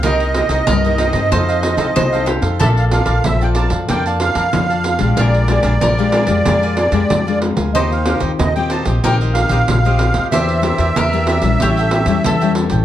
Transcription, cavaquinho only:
X:1
M:4/4
L:1/16
Q:1/4=93
K:Bblyd
V:1 name="Cavaquinho"
[_EBc_e]2 [EBce] [EBce] z [Bce] [EBce] [Bce] [EAcf] [Acf] [EAcf] [EAcf] z [Acf]2 [Acf] | [dfa]2 [Bdfa] [Bdfa] z [dfa] [Bdfa] [dfa] [Bdfa] [dfa] [Bdfa] [Bdfa] z [dfa]2 [dfa] | [DBf_a]2 [DBfa] [DBfa] z [Bfa] [DBfa] [Bfa] [DBfa] [Bfa] [DBfa] [DBfa] z [Bfa]2 [Bfa] | [_EGc_e]2 [EGce] [EGce] z [Gce] [EGce] [Gce] [EGce] [Gce] [EGce] [EGce] z [Gce]2 [Gce] |
[GBde]2 [GBde] [GBde] z [Bde] [GBde] [Bde] [GA^cg] [Acg] [GAcg] [GAcg] z [Acg]2 [Acg] |]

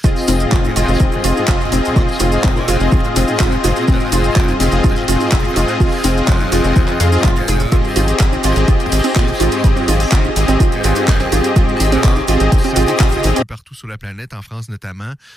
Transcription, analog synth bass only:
X:1
M:4/4
L:1/16
Q:1/4=125
K:Fm
V:1 name="Analog synth bass" clef=bass
F,,, z F,,, z F,,, z F,,, F,,, F,,, z F,,, z F,,, z F,,, z | F,,, z F,,, z F,,, z F,,, F,,, F,,, z F,,, z F,,, z F,,, z | F,,, z F,,, z F,,, z F,,, F,,, z2 F,,, z F,,, z F,,, z | F,,, z F,,, z F,,, z F,,, F,,, F,,, z F,, z F,,, z F,,, z |
A,,, z A,,, z A,,, z A,,, A,,, A,,, z A,,, z A,,, z A,,, z | A,,, z A,,, z A,,, z A,,, A,,, z2 A,,, z A,,, z A,,, z | A,,, z A,,, z A,,, z A,,, A,,, z2 A,,, z A,,, z A,,, z |]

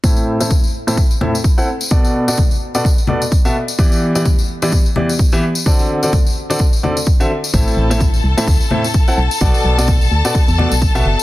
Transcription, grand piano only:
X:1
M:4/4
L:1/16
Q:"Swing 16ths" 1/4=128
K:Ador
V:1 name="Grand piano"
[A,,CEAe]3 [A,,CEAe] z3 [A,,CEAe] z2 [A,,CEAe] z2 [CEAf] z2 | [B,,B,FAd]3 [B,,B,FAd] z3 [B,,B,FAd] z2 [B,,B,FAd] z2 [B,,B,FAe] z2 | [E,B,EGd]3 [E,B,EGd] z3 [E,B,EGd] z2 [E,B,EGd] z2 [E,B,EGe] z2 | [D,CFAd]3 [D,CFAd] z3 [D,CFAd] z2 [D,CFAd] z2 [D,CFAe] z2 |
[A,,CEAe]3 [A,,CEAe] z3 [A,,CEAe] z2 [A,,CEAe] z2 [CEAf] z2 | [B,,B,FAd]3 [B,,B,FAd] z3 [B,,B,FAd] z2 [B,,B,FAd] z2 [B,,B,FAe] z2 |]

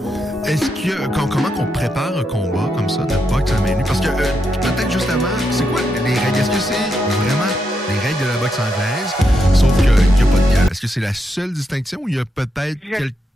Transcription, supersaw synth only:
X:1
M:4/4
L:1/8
Q:1/4=157
K:F#m
V:1 name="Supersaw synth"
z8 | z8 | [F,FAeg]3 [F,FAeg]4 [F,FAeg] | [B,Fcda]3 [B,Fcda]4 [B,Fcda] |
[G,FB^dg]3 [G,FBdg] [G,FBdg]3 [G,FBdg] | [G,FBdg]2 [G,FBdg]2 [G,FBdg] [G,FBdg] [G,FBdg] [G,FBdg] | [F,FAg]3 F,4 [F,FAeg] |]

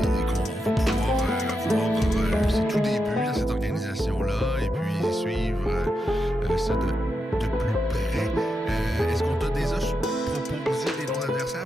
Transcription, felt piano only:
X:1
M:4/4
L:1/8
Q:1/4=144
K:Am
V:1 name="Felt piano"
[A,EAB]8 | [E,E^Gd]8 | [A,CEB]8 | [F,A,Fc]8 |
[A,CEB]6- [A,CEB] [A,EBc] | [E,EBd]6 [E,E^Gd]2 | [A,CEB]8 |]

